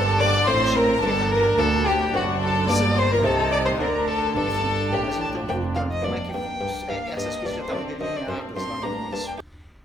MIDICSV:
0, 0, Header, 1, 8, 480
1, 0, Start_track
1, 0, Key_signature, -2, "minor"
1, 0, Tempo, 557103
1, 888, Time_signature, 3, 2, 24, 8
1, 8102, End_track
2, 0, Start_track
2, 0, Title_t, "Violin section"
2, 0, Program_c, 0, 48
2, 0, Note_on_c, 0, 81, 123
2, 163, Note_on_c, 0, 86, 116
2, 170, Note_off_c, 0, 81, 0
2, 400, Note_on_c, 0, 84, 123
2, 402, Note_off_c, 0, 86, 0
2, 639, Note_off_c, 0, 84, 0
2, 648, Note_on_c, 0, 82, 112
2, 873, Note_on_c, 0, 81, 113
2, 887, Note_off_c, 0, 82, 0
2, 1118, Note_on_c, 0, 82, 114
2, 1119, Note_off_c, 0, 81, 0
2, 1356, Note_on_c, 0, 81, 109
2, 1362, Note_off_c, 0, 82, 0
2, 1425, Note_off_c, 0, 81, 0
2, 1586, Note_on_c, 0, 79, 110
2, 1829, Note_off_c, 0, 79, 0
2, 1837, Note_on_c, 0, 78, 103
2, 2072, Note_on_c, 0, 81, 113
2, 2079, Note_off_c, 0, 78, 0
2, 2304, Note_on_c, 0, 86, 110
2, 2311, Note_off_c, 0, 81, 0
2, 2373, Note_off_c, 0, 86, 0
2, 2552, Note_on_c, 0, 84, 110
2, 2601, Note_off_c, 0, 84, 0
2, 2678, Note_on_c, 0, 82, 108
2, 2793, Note_on_c, 0, 81, 112
2, 2795, Note_off_c, 0, 82, 0
2, 2862, Note_off_c, 0, 81, 0
2, 3030, Note_on_c, 0, 86, 103
2, 3080, Note_off_c, 0, 86, 0
2, 3166, Note_on_c, 0, 84, 84
2, 3213, Note_off_c, 0, 84, 0
2, 3278, Note_on_c, 0, 82, 103
2, 3516, Note_off_c, 0, 82, 0
2, 3519, Note_on_c, 0, 81, 102
2, 3743, Note_off_c, 0, 81, 0
2, 3754, Note_on_c, 0, 81, 102
2, 4234, Note_on_c, 0, 79, 83
2, 4235, Note_off_c, 0, 81, 0
2, 4727, Note_off_c, 0, 79, 0
2, 5212, Note_on_c, 0, 67, 43
2, 5431, Note_off_c, 0, 67, 0
2, 5441, Note_on_c, 0, 67, 37
2, 5686, Note_off_c, 0, 67, 0
2, 5697, Note_on_c, 0, 67, 43
2, 5916, Note_off_c, 0, 67, 0
2, 5927, Note_on_c, 0, 67, 39
2, 6160, Note_off_c, 0, 67, 0
2, 6171, Note_on_c, 0, 67, 39
2, 6402, Note_off_c, 0, 67, 0
2, 6412, Note_on_c, 0, 67, 40
2, 6652, Note_off_c, 0, 67, 0
2, 6656, Note_on_c, 0, 69, 43
2, 6882, Note_off_c, 0, 69, 0
2, 6893, Note_on_c, 0, 69, 41
2, 7128, Note_off_c, 0, 69, 0
2, 7138, Note_on_c, 0, 69, 44
2, 7365, Note_off_c, 0, 69, 0
2, 7376, Note_on_c, 0, 69, 42
2, 7613, Note_off_c, 0, 69, 0
2, 7624, Note_on_c, 0, 67, 38
2, 7845, Note_off_c, 0, 67, 0
2, 7855, Note_on_c, 0, 67, 43
2, 8081, Note_off_c, 0, 67, 0
2, 8102, End_track
3, 0, Start_track
3, 0, Title_t, "Violin"
3, 0, Program_c, 1, 40
3, 0, Note_on_c, 1, 69, 99
3, 177, Note_on_c, 1, 74, 103
3, 190, Note_off_c, 1, 69, 0
3, 409, Note_on_c, 1, 72, 101
3, 422, Note_off_c, 1, 74, 0
3, 653, Note_on_c, 1, 70, 94
3, 666, Note_off_c, 1, 72, 0
3, 890, Note_off_c, 1, 70, 0
3, 898, Note_on_c, 1, 69, 94
3, 1132, Note_on_c, 1, 70, 101
3, 1145, Note_off_c, 1, 69, 0
3, 1371, Note_on_c, 1, 69, 103
3, 1384, Note_off_c, 1, 70, 0
3, 1614, Note_on_c, 1, 67, 92
3, 1627, Note_off_c, 1, 69, 0
3, 1848, Note_off_c, 1, 67, 0
3, 1858, Note_on_c, 1, 66, 92
3, 1927, Note_off_c, 1, 66, 0
3, 2098, Note_on_c, 1, 69, 85
3, 2324, Note_off_c, 1, 69, 0
3, 2328, Note_on_c, 1, 74, 92
3, 2573, Note_on_c, 1, 72, 101
3, 2586, Note_off_c, 1, 74, 0
3, 2687, Note_on_c, 1, 70, 85
3, 2700, Note_off_c, 1, 72, 0
3, 2806, Note_on_c, 1, 69, 91
3, 2819, Note_off_c, 1, 70, 0
3, 3029, Note_off_c, 1, 69, 0
3, 3034, Note_on_c, 1, 74, 96
3, 3083, Note_off_c, 1, 74, 0
3, 3148, Note_on_c, 1, 72, 76
3, 3198, Note_off_c, 1, 72, 0
3, 3265, Note_on_c, 1, 70, 82
3, 3513, Note_on_c, 1, 69, 81
3, 3525, Note_off_c, 1, 70, 0
3, 3752, Note_off_c, 1, 69, 0
3, 3757, Note_on_c, 1, 69, 89
3, 4251, Note_on_c, 1, 67, 74
3, 4264, Note_off_c, 1, 69, 0
3, 4483, Note_off_c, 1, 67, 0
3, 4488, Note_on_c, 1, 81, 79
3, 4557, Note_off_c, 1, 81, 0
3, 4726, Note_on_c, 1, 79, 66
3, 4795, Note_off_c, 1, 79, 0
3, 4959, Note_on_c, 1, 77, 74
3, 5011, Note_off_c, 1, 77, 0
3, 5094, Note_on_c, 1, 75, 72
3, 5207, Note_on_c, 1, 74, 62
3, 5220, Note_off_c, 1, 75, 0
3, 5439, Note_off_c, 1, 74, 0
3, 5445, Note_on_c, 1, 79, 68
3, 5935, Note_on_c, 1, 77, 60
3, 5948, Note_off_c, 1, 79, 0
3, 6174, Note_off_c, 1, 77, 0
3, 6179, Note_on_c, 1, 75, 59
3, 6427, Note_on_c, 1, 74, 54
3, 6440, Note_off_c, 1, 75, 0
3, 6544, Note_off_c, 1, 74, 0
3, 6565, Note_on_c, 1, 72, 55
3, 6661, Note_off_c, 1, 72, 0
3, 6666, Note_on_c, 1, 74, 54
3, 6735, Note_off_c, 1, 74, 0
3, 6902, Note_on_c, 1, 75, 61
3, 7035, Note_on_c, 1, 74, 49
3, 7048, Note_off_c, 1, 75, 0
3, 7136, Note_off_c, 1, 74, 0
3, 7141, Note_on_c, 1, 72, 60
3, 7210, Note_off_c, 1, 72, 0
3, 7384, Note_on_c, 1, 84, 67
3, 7612, Note_on_c, 1, 82, 60
3, 7625, Note_off_c, 1, 84, 0
3, 7861, Note_on_c, 1, 81, 60
3, 7874, Note_off_c, 1, 82, 0
3, 7980, Note_off_c, 1, 81, 0
3, 7992, Note_on_c, 1, 79, 60
3, 8038, Note_off_c, 1, 79, 0
3, 8102, End_track
4, 0, Start_track
4, 0, Title_t, "Violin section"
4, 0, Program_c, 2, 48
4, 0, Note_on_c, 2, 69, 99
4, 166, Note_on_c, 2, 74, 103
4, 168, Note_off_c, 2, 69, 0
4, 403, Note_off_c, 2, 74, 0
4, 408, Note_on_c, 2, 72, 106
4, 648, Note_off_c, 2, 72, 0
4, 652, Note_on_c, 2, 70, 105
4, 887, Note_on_c, 2, 69, 97
4, 889, Note_off_c, 2, 70, 0
4, 1126, Note_off_c, 2, 69, 0
4, 1131, Note_on_c, 2, 70, 94
4, 1360, Note_on_c, 2, 69, 93
4, 1363, Note_off_c, 2, 70, 0
4, 1429, Note_off_c, 2, 69, 0
4, 1599, Note_on_c, 2, 67, 96
4, 1668, Note_off_c, 2, 67, 0
4, 1834, Note_on_c, 2, 66, 91
4, 2073, Note_off_c, 2, 66, 0
4, 2081, Note_on_c, 2, 69, 104
4, 2320, Note_off_c, 2, 69, 0
4, 2320, Note_on_c, 2, 74, 93
4, 2555, Note_on_c, 2, 72, 89
4, 2559, Note_off_c, 2, 74, 0
4, 2676, Note_off_c, 2, 72, 0
4, 2681, Note_on_c, 2, 70, 86
4, 2790, Note_on_c, 2, 69, 96
4, 2799, Note_off_c, 2, 70, 0
4, 3033, Note_on_c, 2, 74, 92
4, 3034, Note_off_c, 2, 69, 0
4, 3154, Note_on_c, 2, 72, 73
4, 3156, Note_off_c, 2, 74, 0
4, 3267, Note_on_c, 2, 70, 81
4, 3275, Note_off_c, 2, 72, 0
4, 3336, Note_off_c, 2, 70, 0
4, 3510, Note_on_c, 2, 69, 84
4, 3743, Note_off_c, 2, 69, 0
4, 3753, Note_on_c, 2, 69, 100
4, 4235, Note_off_c, 2, 69, 0
4, 4239, Note_on_c, 2, 67, 71
4, 4719, Note_off_c, 2, 67, 0
4, 5219, Note_on_c, 2, 62, 46
4, 5452, Note_off_c, 2, 62, 0
4, 5462, Note_on_c, 2, 62, 38
4, 5697, Note_off_c, 2, 62, 0
4, 5709, Note_on_c, 2, 62, 39
4, 5938, Note_off_c, 2, 62, 0
4, 5949, Note_on_c, 2, 62, 40
4, 6177, Note_off_c, 2, 62, 0
4, 6187, Note_on_c, 2, 62, 41
4, 6416, Note_off_c, 2, 62, 0
4, 6426, Note_on_c, 2, 62, 42
4, 6653, Note_off_c, 2, 62, 0
4, 6663, Note_on_c, 2, 62, 47
4, 6898, Note_off_c, 2, 62, 0
4, 6907, Note_on_c, 2, 62, 38
4, 7131, Note_off_c, 2, 62, 0
4, 7141, Note_on_c, 2, 62, 45
4, 7368, Note_off_c, 2, 62, 0
4, 7379, Note_on_c, 2, 62, 41
4, 7606, Note_off_c, 2, 62, 0
4, 7616, Note_on_c, 2, 62, 43
4, 7850, Note_off_c, 2, 62, 0
4, 7861, Note_on_c, 2, 62, 42
4, 8094, Note_off_c, 2, 62, 0
4, 8102, End_track
5, 0, Start_track
5, 0, Title_t, "Viola section"
5, 0, Program_c, 3, 48
5, 0, Note_on_c, 3, 62, 76
5, 399, Note_off_c, 3, 62, 0
5, 403, Note_on_c, 3, 60, 86
5, 880, Note_on_c, 3, 62, 79
5, 883, Note_off_c, 3, 60, 0
5, 1820, Note_off_c, 3, 62, 0
5, 1832, Note_on_c, 3, 62, 78
5, 2306, Note_off_c, 3, 62, 0
5, 2308, Note_on_c, 3, 58, 80
5, 2787, Note_on_c, 3, 63, 80
5, 2792, Note_off_c, 3, 58, 0
5, 3274, Note_off_c, 3, 63, 0
5, 3277, Note_on_c, 3, 62, 78
5, 3749, Note_off_c, 3, 62, 0
5, 3759, Note_on_c, 3, 62, 74
5, 5017, Note_off_c, 3, 62, 0
5, 5212, Note_on_c, 3, 58, 39
5, 5445, Note_off_c, 3, 58, 0
5, 5455, Note_on_c, 3, 58, 39
5, 5689, Note_off_c, 3, 58, 0
5, 5699, Note_on_c, 3, 58, 37
5, 5925, Note_off_c, 3, 58, 0
5, 5935, Note_on_c, 3, 58, 40
5, 6163, Note_off_c, 3, 58, 0
5, 6174, Note_on_c, 3, 58, 39
5, 6402, Note_off_c, 3, 58, 0
5, 6413, Note_on_c, 3, 58, 44
5, 6652, Note_off_c, 3, 58, 0
5, 6652, Note_on_c, 3, 60, 45
5, 6888, Note_off_c, 3, 60, 0
5, 6898, Note_on_c, 3, 60, 39
5, 7133, Note_off_c, 3, 60, 0
5, 7143, Note_on_c, 3, 60, 41
5, 7371, Note_off_c, 3, 60, 0
5, 7382, Note_on_c, 3, 60, 39
5, 7616, Note_off_c, 3, 60, 0
5, 7619, Note_on_c, 3, 58, 42
5, 7849, Note_off_c, 3, 58, 0
5, 7860, Note_on_c, 3, 58, 40
5, 8094, Note_off_c, 3, 58, 0
5, 8102, End_track
6, 0, Start_track
6, 0, Title_t, "Harpsichord"
6, 0, Program_c, 4, 6
6, 0, Note_on_c, 4, 43, 75
6, 0, Note_on_c, 4, 57, 60
6, 0, Note_on_c, 4, 60, 62
6, 0, Note_on_c, 4, 62, 69
6, 281, Note_off_c, 4, 57, 0
6, 284, Note_off_c, 4, 60, 0
6, 284, Note_off_c, 4, 62, 0
6, 380, Note_off_c, 4, 43, 0
6, 415, Note_on_c, 4, 57, 55
6, 416, Note_on_c, 4, 45, 71
6, 419, Note_on_c, 4, 60, 61
6, 421, Note_on_c, 4, 62, 67
6, 757, Note_off_c, 4, 57, 0
6, 760, Note_off_c, 4, 60, 0
6, 761, Note_off_c, 4, 62, 0
6, 856, Note_off_c, 4, 45, 0
6, 887, Note_on_c, 4, 43, 65
6, 1331, Note_off_c, 4, 43, 0
6, 1365, Note_on_c, 4, 38, 78
6, 1366, Note_on_c, 4, 58, 62
6, 1367, Note_on_c, 4, 62, 65
6, 1710, Note_off_c, 4, 58, 0
6, 1711, Note_off_c, 4, 62, 0
6, 1809, Note_off_c, 4, 38, 0
6, 1843, Note_on_c, 4, 42, 66
6, 1844, Note_on_c, 4, 57, 58
6, 1848, Note_on_c, 4, 60, 55
6, 1853, Note_on_c, 4, 62, 55
6, 2286, Note_off_c, 4, 42, 0
6, 2286, Note_off_c, 4, 57, 0
6, 2289, Note_off_c, 4, 60, 0
6, 2291, Note_off_c, 4, 62, 0
6, 2319, Note_on_c, 4, 43, 69
6, 2321, Note_on_c, 4, 58, 53
6, 2326, Note_on_c, 4, 62, 51
6, 2763, Note_off_c, 4, 43, 0
6, 2763, Note_off_c, 4, 58, 0
6, 2766, Note_off_c, 4, 62, 0
6, 2789, Note_on_c, 4, 48, 74
6, 2789, Note_on_c, 4, 57, 56
6, 2797, Note_on_c, 4, 60, 58
6, 2803, Note_on_c, 4, 63, 56
6, 3240, Note_off_c, 4, 48, 0
6, 3241, Note_off_c, 4, 57, 0
6, 3245, Note_off_c, 4, 60, 0
6, 3247, Note_off_c, 4, 63, 0
6, 3279, Note_on_c, 4, 50, 67
6, 3284, Note_on_c, 4, 60, 52
6, 3291, Note_on_c, 4, 62, 51
6, 3730, Note_off_c, 4, 50, 0
6, 3733, Note_off_c, 4, 60, 0
6, 3737, Note_off_c, 4, 62, 0
6, 3764, Note_on_c, 4, 43, 63
6, 4216, Note_off_c, 4, 43, 0
6, 4246, Note_on_c, 4, 45, 68
6, 4249, Note_on_c, 4, 58, 58
6, 4258, Note_on_c, 4, 62, 57
6, 4599, Note_off_c, 4, 58, 0
6, 4604, Note_off_c, 4, 62, 0
6, 4698, Note_off_c, 4, 45, 0
6, 4730, Note_on_c, 4, 41, 67
6, 4737, Note_on_c, 4, 58, 51
6, 4738, Note_on_c, 4, 62, 60
6, 5085, Note_off_c, 4, 58, 0
6, 5086, Note_off_c, 4, 62, 0
6, 5183, Note_off_c, 4, 41, 0
6, 5188, Note_on_c, 4, 58, 32
6, 5204, Note_on_c, 4, 62, 33
6, 5219, Note_on_c, 4, 43, 36
6, 5435, Note_off_c, 4, 43, 0
6, 5466, Note_on_c, 4, 43, 37
6, 5679, Note_off_c, 4, 43, 0
6, 5693, Note_on_c, 4, 43, 41
6, 5912, Note_off_c, 4, 43, 0
6, 5934, Note_on_c, 4, 43, 34
6, 6154, Note_off_c, 4, 43, 0
6, 6181, Note_on_c, 4, 43, 37
6, 6397, Note_off_c, 4, 43, 0
6, 6422, Note_on_c, 4, 43, 41
6, 6611, Note_off_c, 4, 58, 0
6, 6619, Note_off_c, 4, 62, 0
6, 6620, Note_on_c, 4, 57, 32
6, 6634, Note_on_c, 4, 60, 34
6, 6637, Note_off_c, 4, 43, 0
6, 6648, Note_on_c, 4, 62, 34
6, 6661, Note_on_c, 4, 42, 37
6, 6877, Note_off_c, 4, 42, 0
6, 6900, Note_on_c, 4, 42, 38
6, 7117, Note_off_c, 4, 42, 0
6, 7139, Note_on_c, 4, 42, 40
6, 7356, Note_off_c, 4, 42, 0
6, 7380, Note_on_c, 4, 42, 38
6, 7571, Note_off_c, 4, 57, 0
6, 7578, Note_off_c, 4, 60, 0
6, 7585, Note_off_c, 4, 62, 0
6, 7596, Note_off_c, 4, 42, 0
6, 7601, Note_on_c, 4, 62, 34
6, 7611, Note_on_c, 4, 67, 36
6, 7627, Note_on_c, 4, 43, 39
6, 7839, Note_off_c, 4, 43, 0
6, 7865, Note_on_c, 4, 43, 39
6, 8074, Note_off_c, 4, 62, 0
6, 8078, Note_off_c, 4, 43, 0
6, 8079, Note_off_c, 4, 67, 0
6, 8102, End_track
7, 0, Start_track
7, 0, Title_t, "Cello section"
7, 0, Program_c, 5, 48
7, 0, Note_on_c, 5, 43, 96
7, 408, Note_on_c, 5, 45, 88
7, 413, Note_off_c, 5, 43, 0
7, 877, Note_off_c, 5, 45, 0
7, 893, Note_on_c, 5, 43, 96
7, 1359, Note_off_c, 5, 43, 0
7, 1366, Note_on_c, 5, 38, 88
7, 1834, Note_off_c, 5, 38, 0
7, 1843, Note_on_c, 5, 42, 88
7, 2311, Note_off_c, 5, 42, 0
7, 2320, Note_on_c, 5, 43, 93
7, 2797, Note_off_c, 5, 43, 0
7, 2798, Note_on_c, 5, 48, 88
7, 3279, Note_off_c, 5, 48, 0
7, 3279, Note_on_c, 5, 50, 84
7, 3755, Note_off_c, 5, 50, 0
7, 3767, Note_on_c, 5, 43, 81
7, 4251, Note_on_c, 5, 45, 85
7, 4252, Note_off_c, 5, 43, 0
7, 4733, Note_on_c, 5, 41, 80
7, 4736, Note_off_c, 5, 45, 0
7, 5208, Note_off_c, 5, 41, 0
7, 5219, Note_on_c, 5, 43, 47
7, 5288, Note_off_c, 5, 43, 0
7, 5457, Note_on_c, 5, 43, 44
7, 5526, Note_off_c, 5, 43, 0
7, 5699, Note_on_c, 5, 43, 47
7, 5768, Note_off_c, 5, 43, 0
7, 5936, Note_on_c, 5, 43, 45
7, 6005, Note_off_c, 5, 43, 0
7, 6176, Note_on_c, 5, 43, 46
7, 6244, Note_off_c, 5, 43, 0
7, 6417, Note_on_c, 5, 43, 45
7, 6486, Note_off_c, 5, 43, 0
7, 6654, Note_on_c, 5, 42, 46
7, 6723, Note_off_c, 5, 42, 0
7, 6898, Note_on_c, 5, 42, 47
7, 6966, Note_off_c, 5, 42, 0
7, 7134, Note_on_c, 5, 42, 48
7, 7203, Note_off_c, 5, 42, 0
7, 7378, Note_on_c, 5, 42, 47
7, 7447, Note_off_c, 5, 42, 0
7, 7619, Note_on_c, 5, 43, 46
7, 7688, Note_off_c, 5, 43, 0
7, 7856, Note_on_c, 5, 43, 48
7, 7925, Note_off_c, 5, 43, 0
7, 8102, End_track
8, 0, Start_track
8, 0, Title_t, "Double bass section"
8, 0, Program_c, 6, 48
8, 0, Note_on_c, 6, 31, 94
8, 409, Note_on_c, 6, 33, 85
8, 412, Note_off_c, 6, 31, 0
8, 877, Note_off_c, 6, 33, 0
8, 883, Note_on_c, 6, 31, 95
8, 1354, Note_off_c, 6, 31, 0
8, 1360, Note_on_c, 6, 38, 86
8, 1831, Note_off_c, 6, 38, 0
8, 1842, Note_on_c, 6, 30, 91
8, 2310, Note_off_c, 6, 30, 0
8, 2321, Note_on_c, 6, 31, 94
8, 2795, Note_on_c, 6, 36, 84
8, 2798, Note_off_c, 6, 31, 0
8, 3278, Note_off_c, 6, 36, 0
8, 3284, Note_on_c, 6, 38, 84
8, 3758, Note_off_c, 6, 38, 0
8, 3770, Note_on_c, 6, 31, 86
8, 4253, Note_off_c, 6, 31, 0
8, 4255, Note_on_c, 6, 33, 77
8, 4737, Note_off_c, 6, 33, 0
8, 4740, Note_on_c, 6, 29, 75
8, 5212, Note_off_c, 6, 29, 0
8, 8102, End_track
0, 0, End_of_file